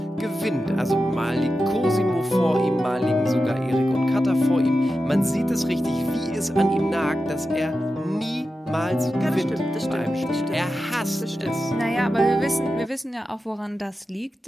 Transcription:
Already playing: E3 G3 D4
0.18 E4
0.42 D4
0.65 E2 E3 G3
0.89 E3 G4
1.13 E4
1.36 D4
1.59 G2 G4
1.83 A2 F#4
2.08 B2
2.31 F#3 B4
2.54 G4
2.79 F#4
3.01 A2 D#4
3.25 B2 C4
3.49 C3
3.71 C4 G4
3.95 E4
4.41 D4
4.65 E4
4.89 E2
5.12 G3
5.37 B3
5.60 D4
5.84 E4 G4
6.08 D4
6.31 E2
6.56 G3 G4
6.79 E4
7.02 D4
7.26 D4
7.50 D#4
7.73 B2
7.96 D#3
8.21 D#3
8.44 D#3
8.66 A2 D#4
8.90 B2 C4
9.13 C3 E3 G3
9.36 E3 E4
9.59 D4
9.82 C4
10.06 C4
10.22 E4
10.29 D4
10.53 C3
10.76 E3
11.00 G3
11.46 C3 E4
11.71 D3 D4
11.95 E2 E3 G3
12.18 E3 G4
12.42 E4
12.65 D4

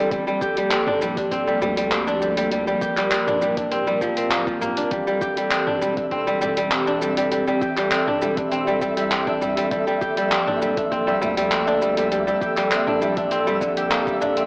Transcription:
Already playing: G3 C4 D4 G4 A4
0.11 G1 F3 G3 A#3, kick, open hi-hat, shaker
0.27 G3, shaker
0.41 G4, kick, shaker
0.57 G3, open hi-hat, shaker
0.71 C4, clap, open hi-hat, shaker
0.87 D4, mid tom
1.02 D1 G3, shaker
1.17 D4, kick, open hi-hat, shaker
1.31 C4, kick, open hi-hat, shaker
1.47 G3, shaker
1.62 D2 G3, mid tom, shaker
1.77 G3, open hi-hat, shaker
1.92 C4, clap, open hi-hat, shaker
2.07 D4, shaker
2.22 G3, shaker
2.37 G3, open hi-hat, shaker
2.51 G3 A#4, open hi-hat, shaker
2.67 G3, shaker
2.81 G4, kick, shaker
2.97 G3, clap, open hi-hat, shaker
3.11 C4, clap, open hi-hat, shaker
3.27 D4, mid tom, shaker
3.42 D1 G3, shaker
3.57 D4, kick, open hi-hat, shaker
3.71 C4, open hi-hat, shaker
3.87 G3, shaker
4.01 D1 F3, kick, shaker
4.17 D1 C4, open hi-hat, shaker
4.31 A#3, clap, open hi-hat, shaker
4.47 F3, kick, shaker
4.61 A#3, mid tom, shaker
4.77 D4, open hi-hat, shaker
4.91 A1 E3 G3 C4 A4 E5, kick, open hi-hat, shaker
5.07 G3, shaker
5.21 G4, kick, shaker
5.37 G3, open hi-hat, shaker
5.51 C4, clap, open hi-hat, shaker
5.67 D4, mid tom
5.81 E1 G3, shaker
5.97 D4, kick, open hi-hat, shaker
6.11 C4, kick, open hi-hat, shaker
6.27 G3, shaker
6.41 E1 G3, mid tom, shaker
6.57 G3, open hi-hat, shaker
6.71 C4, clap, open hi-hat, shaker
6.87 D4, shaker
7.02 G3, shaker
7.17 G3, open hi-hat, shaker
7.31 G3, open hi-hat, shaker
7.47 G3, shaker
7.61 G4, kick, shaker
7.77 G3, clap, open hi-hat, shaker
7.91 C4, clap, open hi-hat, shaker
8.07 D4, mid tom
8.21 E1 G3, shaker
8.37 D4, kick, open hi-hat, shaker
8.51 C4, open hi-hat, shaker
8.67 G3, shaker
8.81 C2 G3, kick, shaker
8.97 G3, open hi-hat, shaker
9.11 C4, clap, open hi-hat, shaker
9.27 D4, kick, shaker
9.41 G3, mid tom, shaker
9.57 G3, open hi-hat, shaker
9.71 G1 F3 G3 A#3 G4, kick, open hi-hat, shaker
9.87 G3, shaker
10.02 G4, kick, shaker
10.17 G3, open hi-hat, shaker
10.32 C4, clap, open hi-hat, shaker
10.47 D4, mid tom
10.61 D1 G3, shaker
10.77 D4, kick, open hi-hat, shaker
10.92 C4, kick, open hi-hat, shaker
11.07 G3, shaker
11.21 D2 G3, mid tom, shaker
11.37 G3, open hi-hat, shaker
11.51 C4, clap, open hi-hat, shaker
11.67 D4, shaker
11.82 G3, shaker
11.97 G3, open hi-hat, shaker
12.12 G3, open hi-hat, shaker
12.27 G3, shaker
12.41 G4, kick, shaker
12.57 G3, clap, open hi-hat, shaker
12.71 C4, clap, open hi-hat, shaker
12.87 D4, mid tom
13.01 D1 G3, shaker
13.17 D4, kick, open hi-hat, shaker
13.31 C4, open hi-hat, shaker
13.47 G3, shaker
13.61 A#1 D3, kick, shaker
13.77 G4, open hi-hat, shaker
13.91 A#3, clap, open hi-hat, shaker
14.07 G3, kick, shaker
14.21 D4, mid tom, shaker
14.37 C4, open hi-hat, shaker

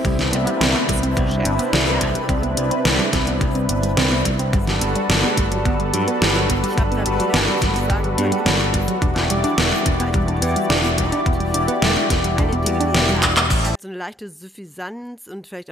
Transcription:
Already playing: C4 E4
0.05 C2 C3 G3 D4 B4, kick, closed hi-hat
0.19 C4, snare, closed hi-hat
0.33 C2 B3, closed hi-hat
0.47 G3, closed hi-hat
0.61 C2 C4, snare, closed hi-hat
0.75 B3, closed hi-hat
0.89 C2 G3, kick, closed hi-hat
1.03 C4, closed hi-hat
1.17 C2 B3, kick, closed hi-hat
1.31 G3, closed hi-hat
1.45 G1 C4, closed hi-hat
1.59 B3, closed hi-hat
1.73 C2 G3, snare, closed hi-hat
1.87 C4, closed hi-hat
2.01 C2 B3, kick, closed hi-hat
2.15 G3, closed hi-hat
2.29 C2 C4, kick, closed hi-hat
2.43 B3, closed hi-hat
2.57 C2 G3, closed hi-hat
2.71 C4, closed hi-hat
2.85 C2 B3, snare, closed hi-hat
2.99 G3, closed hi-hat
3.13 C2 C4, kick, snare, closed hi-hat
3.27 B3, closed hi-hat
3.41 C2 G3, kick, closed hi-hat
3.55 C4, closed hi-hat
3.69 G1 B3, closed hi-hat
3.83 G3, closed hi-hat
3.97 C2 C4, snare, closed hi-hat
4.11 B3, closed hi-hat
4.25 C2 G3, kick, closed hi-hat
4.39 C4, closed hi-hat
4.53 G1 G3 D4 F#4 A4 B4, kick, closed hi-hat
4.67 F#3, snare, closed hi-hat
4.81 G1 B3, closed hi-hat
4.95 G3, closed hi-hat
5.09 G1 F#3, snare, closed hi-hat
5.24 B3, closed hi-hat
5.37 G1 G3, kick, closed hi-hat
5.52 F#3, closed hi-hat
5.65 G1 B3, kick, closed hi-hat
5.80 G3, closed hi-hat
5.94 G2 F#3, closed hi-hat
6.08 B3, closed hi-hat
6.22 G1 G3, snare, closed hi-hat
6.35 F#3, closed hi-hat
6.50 G1 B3, kick, closed hi-hat
6.63 G3, closed hi-hat
6.77 G1 F#3, kick, closed hi-hat
6.92 B3, closed hi-hat
7.06 G1 G3, closed hi-hat
7.20 F#3, closed hi-hat
7.34 G1 B3, snare, closed hi-hat
7.48 G3, closed hi-hat
7.62 G1 F#3, kick, snare, closed hi-hat
7.76 B3, closed hi-hat
7.90 G1 G3, kick, closed hi-hat
8.04 F#3, closed hi-hat
8.18 G2 B3, closed hi-hat
8.32 G3, closed hi-hat
8.46 G1 F#3, snare, closed hi-hat
8.60 B3, closed hi-hat
8.74 G1 G3, kick, closed hi-hat
8.88 F#3, closed hi-hat
9.02 E1 E3 D4 E4 G4 D5, kick, closed hi-hat
9.16 B3, snare, closed hi-hat
9.30 E1 G3, closed hi-hat
9.44 D4, closed hi-hat
9.58 E1 B3, snare, closed hi-hat
9.72 G3, closed hi-hat
9.86 E1 D4, kick, closed hi-hat
10.00 B3, closed hi-hat
10.14 E1 G3, kick, closed hi-hat
10.28 D4, closed hi-hat
10.42 E2 B3, closed hi-hat
10.56 G3, closed hi-hat
10.70 E1 D4, snare, closed hi-hat
10.84 B3, closed hi-hat
10.98 E1 G3, kick, closed hi-hat
11.12 D4, closed hi-hat
11.26 E1 B3, kick, closed hi-hat
11.40 G3, closed hi-hat
11.54 E1 D4, closed hi-hat
11.68 B3, closed hi-hat
11.82 E1 G3, snare, closed hi-hat
11.96 D4, closed hi-hat
12.10 E1 B3, kick, snare, closed hi-hat
12.24 G3, closed hi-hat
12.38 E1 D4, kick, closed hi-hat
12.52 B3, closed hi-hat
12.66 E2 G3, closed hi-hat
12.80 D4, closed hi-hat
12.94 E1 B3, snare, closed hi-hat
13.09 G3, closed hi-hat
13.22 E1 D4, kick, clap, closed hi-hat
13.36 B3, clap, closed hi-hat
13.50 A1 C4 E4 A4, kick, closed hi-hat, crash, shaker
13.65 closed hi-hat, shaker

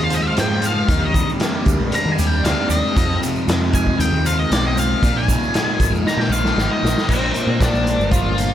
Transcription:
Already playing: F2 F3 G#3 C4 D#4 F4 G#4
0.00 D#2 F5
0.10 C5, closed hi-hat, shaker
0.15 D#5
0.22 E5
0.27 F5
0.36 G#2 F4 G5, snare, closed hi-hat, shaker
0.62 C5, closed hi-hat, shaker
0.66 F5
0.88 D#2 D#3 A#3 D4 G4, kick, closed hi-hat, shaker
1.02 D#2 D#5
1.14 G3, kick, closed hi-hat, shaker
1.29 shaker
1.40 A#3, snare, closed hi-hat, shaker
1.66 D2 G3, kick, closed hi-hat, shaker
1.80 A#1
1.92 D4 A#5, closed hi-hat, shaker
2.06 D#3
2.12 G#5
2.18 D#2 G4, closed hi-hat, shaker
2.27 G5
2.43 D2 D4 F5, snare, closed hi-hat, shaker
2.69 D#2 G4 D#5, closed hi-hat, shaker
2.96 F2 G#3 C4 D#4 F4, kick, closed hi-hat, shaker
3.21 C3, closed hi-hat, shaker
3.36 shaker
3.47 F2 G#3, snare, closed hi-hat, shaker
3.73 D#3 G#5, kick, closed hi-hat, shaker
3.87 kick
3.99 D#2 C4 G5, closed hi-hat, shaker
4.12 D#2
4.26 F4 F5, closed hi-hat, shaker
4.39 D#5
4.51 B1 C4 D5, snare, closed hi-hat, shaker
4.67 D#5
4.76 F4 F5, closed hi-hat, shaker
5.01 A#1 A#2 A#3, kick, closed hi-hat, shaker
5.13 A#1 G#5
5.27 D#3, kick, closed hi-hat, shaker
5.43 shaker
5.54 G#3, snare, closed hi-hat, shaker
5.79 G#1 D#3, kick, closed hi-hat, shaker
5.92 F2, shaker
6.05 D#4 A#5, snare, shaker
6.17 A#2 G5, snare
6.29 A#1 F4 F5, shaker
6.45 snare, shaker
6.56 G#1 D#4, snare, shaker
6.72 D#5
6.82 A#1 F4, snare
6.87 shaker
6.98 snare, shaker
7.08 A#1 A#2 F3 A#3 C4 D4 F4 A#4 C5, kick, crash, shaker
7.34 F3 A#3, closed hi-hat, shaker
7.47 A#2
7.60 A#2 F3 A#3 D4, kick, snare, closed hi-hat, shaker
7.73 A#1, shaker
7.87 closed hi-hat, shaker
7.98 G1, shaker
8.11 F4, kick, closed hi-hat, shaker
8.25 G1
8.36 F3 A#3, closed hi-hat, shaker

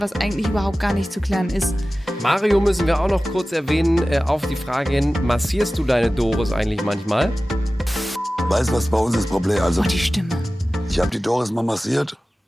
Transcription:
0.15 F3 C4 D4 A4, kick, cross-stick, shaker
0.31 shaker
0.44 D2 F3 A#3 D4 A4, kick, shaker
0.74 kick, shaker
0.89 F2 F3 A#3 D4 A4, cross-stick, shaker
1.04 shaker
1.20 C2
1.32 F3 A#3 D4 A4, shaker
1.49 F1, shaker
1.62 G1 F3 A#3 D4 G4, kick, shaker
1.78 shaker
1.91 shaker
2.07 F3 A#3 D4 G4, cross-stick, shaker
2.20 shaker
2.37 shaker
2.50 A1 G3 C4 E4 A4, cross-stick, shaker
2.66 shaker
2.79 A1 G3 C4 E4 A4, kick, shaker
2.95 shaker
3.09 kick, cross-stick, shaker
3.25 G3 C4 E4 A4, shaker
3.39 shaker
3.54 shaker
3.68 D2 F3 C4 D4 A4, shaker
3.85 shaker
3.97 F3 C4 D4 A4, shaker
4.14 shaker
4.27 shaker
4.43 F3 C4 D4 A4, kick, cross-stick, shaker
4.56 shaker
4.73 shaker
4.85 C2 F3 C4 D4 A4, cross-stick, shaker
5.02 shaker
5.15 D2 F3 A#3 D4 A4, kick, shaker
5.31 shaker
5.44 kick, shaker
5.60 F3 A#3 D4 A4, cross-stick, shaker
5.74 kick, shaker
5.90 shaker
6.03 F1 F3 A#3 D4 A4, kick, shaker
6.20 shaker
6.32 G1 F3 A#3 D4 G4, kick, shaker
6.49 shaker
6.62 shaker
6.78 F3 A#3 D4 G4, cross-stick, shaker
6.91 shaker
7.08 shaker
7.21 A1 G3 C4 E4 A4, cross-stick, shaker
7.37 shaker
7.50 A1 G3 C4 E4 A4, kick, shaker
7.66 shaker
7.80 kick, cross-stick, shaker
7.96 G3 C4 E4 A4, shaker
8.10 shaker
8.25 shaker
8.38 D2 F3 C4 D4 A4, shaker
8.56 shaker
8.67 F3 C4 D4 A4, shaker
8.85 shaker
8.97 shaker
9.13 F3 C4 D4 A4, kick, cross-stick, shaker
9.27 shaker
9.43 mid tom, shaker
9.56 C2 F3 C4 D4 A4, cross-stick, mid tom, open hi-hat, shaker
9.72 shaker
9.85 D2 F3 A#3 D4 A4, kick, high tom, shaker
10.01 D2, high tom, shaker
10.15 mid tom, shaker
10.31 F2 F3 A#3 D4 A4, mid tom, shaker
10.44 mid tom, shaker
10.60 D2, mid tom, shaker
10.74 F3 A#3 D4 A4, floor tom, shaker
10.90 F1, floor tom, shaker
11.03 G1 F3 A#3 D4 G4, kick, shaker

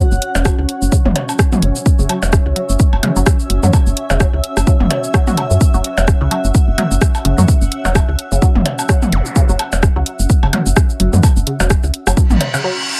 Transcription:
Already playing: C#4 F#4 C#5 F#5
0.12 F#1, shaker
0.22 closed hi-hat
0.35 E1, percussion blips, shaker
0.45 F#3, kick, cross-stick, percussion blips, shaker
0.59 C#2
0.69 closed hi-hat
0.81 F#1 E5, shaker
0.92 C#3, kick, shaker
1.05 F#1 F#3, mid tom
1.16 closed hi-hat, percussion blips
1.29 percussion blips, shaker
1.39 kick, cross-stick, shaker
1.52 F#3, mid tom, shaker
1.62 F#1, closed hi-hat
1.76 shaker
1.86 kick, shaker
1.99 F#1 C#3, shaker
2.09 F#3, closed hi-hat, percussion blips
2.23 E1, percussion blips, shaker
2.33 kick, cross-stick, shaker
2.46 C#2
2.56 F#3, closed hi-hat
2.69 F#1, shaker
2.80 kick, shaker
2.93 F#1, percussion blips
3.03 C#3, closed hi-hat, mid tom, percussion blips
3.16 F#1 F#3, shaker
3.26 kick, cross-stick, shaker
3.40 shaker
3.50 F#1, closed hi-hat
3.63 F#2 F#3, mid tom, shaker
3.73 kick, percussion blips, shaker
3.87 F#1, shaker
3.97 closed hi-hat
4.10 E1 C#3, percussion blips, shaker
4.20 F#3, kick, cross-stick, shaker
4.34 C#2
4.44 closed hi-hat
4.57 F#1, cross-stick, percussion blips, shaker
4.67 F#3, kick, shaker
4.80 F#1, mid tom
4.90 F#3, closed hi-hat, percussion blips
5.04 shaker
5.14 F#3, kick, cross-stick, shaker
5.27 F#4, mid tom, shaker
5.37 F#3, closed hi-hat, percussion blips
5.51 F#2, shaker
5.61 F#5, kick, shaker
5.74 F#1 F#3, shaker
5.84 closed hi-hat
5.98 E1, percussion blips, shaker
6.08 kick, cross-stick, shaker
6.21 C#2 C#3
6.31 F#3, closed hi-hat, percussion blips
6.44 F#1, shaker
6.55 kick, shaker
6.68 F#1
6.78 F#3, closed hi-hat, mid tom, percussion blips
6.91 F#1, shaker
7.02 kick, cross-stick, shaker
7.15 percussion blips, shaker
7.25 F#1 C#3, closed hi-hat
7.38 F#2 F#3, mid tom, shaker
7.48 kick, shaker
7.62 F#1, shaker
7.72 closed hi-hat
7.85 E1 F#3, percussion blips, shaker
7.95 kick, cross-stick, percussion blips, shaker
8.08 C#2
8.19 closed hi-hat
8.32 F#1 C#3, shaker
8.42 F#3, kick, shaker
8.55 F#1, mid tom
8.66 closed hi-hat, percussion blips
8.79 percussion blips, shaker
8.89 F#3, kick, cross-stick, shaker
9.02 mid tom, shaker
9.12 F#1, closed hi-hat, zap
9.26 shaker
9.36 C#3, kick, shaker
9.49 F#1 F#3, shaker
9.59 closed hi-hat, percussion blips
9.72 E1, percussion blips, shaker
9.83 kick, cross-stick, shaker
9.96 C#2 F#3
10.06 closed hi-hat
10.19 F#1, shaker
10.30 kick, shaker
10.43 F#1 C#3, percussion blips
10.53 F#3, closed hi-hat, mid tom, percussion blips
10.66 F#1, shaker
10.76 kick, cross-stick, shaker
10.90 shaker
11.00 F#1 F#3, closed hi-hat
11.13 F#2, mid tom, shaker
11.23 kick, percussion blips, shaker
11.37 F#1, shaker
11.47 C#3, closed hi-hat
11.60 E1 F#3, percussion blips, shaker
11.70 kick, cross-stick, shaker
11.84 C#2, shaker
11.94 closed hi-hat
12.07 F#1 F#3, cross-stick, percussion blips, shaker
12.17 kick, reverse cymbal, shaker
12.30 A1, mid tom, shaker
12.41 closed hi-hat, percussion blips
12.54 C#3, percussion blips, shaker
12.64 F#3

